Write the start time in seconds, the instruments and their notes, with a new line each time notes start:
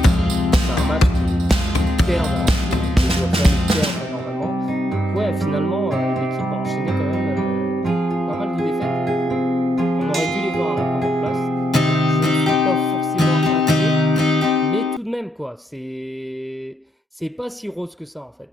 0.03 steel-string acoustic guitar F2 C3 F3 G#3 C4 F4, picked electric bass F2, kick, floor tom, tambourine
0.30 tambourine
0.52 steel-string acoustic guitar F3 G#3 C4 F4, kick, snare, tambourine
0.67 tambourine
0.77 steel-string acoustic guitar F3 G#3 C4 F4, floor tom, tambourine
1.01 picked electric bass F2, kick, floor tom
1.15 tambourine
1.28 tambourine
1.40 tambourine
1.49 steel-string acoustic guitar F3 G#3 C4 F4, kick, snare, tambourine
1.63 tambourine
1.75 steel-string acoustic guitar F3 G#3 C4 F4, floor tom, tambourine
1.87 tambourine
1.98 steel-string acoustic guitar F2 C3 F3 G#3 C4 F4, picked electric bass F2, kick, floor tom, tambourine
2.12 tambourine
2.24 tambourine
2.36 tambourine
2.47 steel-string acoustic guitar F3 G#3 C4 F4, kick, snare, tambourine
2.59 tambourine
2.71 steel-string acoustic guitar F3 G#3 C4 F4, floor tom, tambourine
2.83 tambourine
2.97 picked electric bass F2, kick, snare
3.09 snare, tambourine
3.33 snare, tambourine
3.44 steel-string acoustic guitar F3 G#3 C4 F4, kick, snare, tambourine
3.57 tambourine
3.68 steel-string acoustic guitar G#3 C4 F4, snare, tambourine
3.73 steel-string acoustic guitar F3
3.82 snare
3.94 steel-string acoustic guitar C3 C4 D#4 G4
4.18 steel-string acoustic guitar C4
4.42 steel-string acoustic guitar G3
4.68 steel-string acoustic guitar D#4
4.91 steel-string acoustic guitar G2 C4
5.16 steel-string acoustic guitar D#4
5.41 steel-string acoustic guitar G3
5.91 steel-string acoustic guitar C3 C4 D#4 G4
6.16 steel-string acoustic guitar C4
6.39 steel-string acoustic guitar G3
6.65 steel-string acoustic guitar D#4
6.87 steel-string acoustic guitar G2 C4
7.13 steel-string acoustic guitar D#4
7.37 steel-string acoustic guitar G3
7.85 steel-string acoustic guitar F3 F4 G#4
8.10 steel-string acoustic guitar F4
8.33 steel-string acoustic guitar C4
8.58 steel-string acoustic guitar G#4
8.81 steel-string acoustic guitar C3 F4
9.07 steel-string acoustic guitar G#4
9.30 steel-string acoustic guitar C4
9.78 steel-string acoustic guitar F3 F4 G#4
10.01 steel-string acoustic guitar D4
10.14 steel-string acoustic guitar F4
10.27 steel-string acoustic guitar C4
10.53 steel-string acoustic guitar G#4
10.77 steel-string acoustic guitar C3 F4
11.02 steel-string acoustic guitar G#4
11.26 steel-string acoustic guitar C4
11.73 steel-string acoustic guitar C3 D#3 C4 D#4 G4
12.22 steel-string acoustic guitar D#3 C4 D#4 G4
12.46 steel-string acoustic guitar C4 D#4 G4
13.18 steel-string acoustic guitar D#3 C4 D#4 G4
13.43 steel-string acoustic guitar C4 D#4 G4
13.67 steel-string acoustic guitar C3 D#3 C4 D#4 G4
14.16 steel-string acoustic guitar D#3 C4 D#4 G4
14.41 steel-string acoustic guitar C4 D#4 G4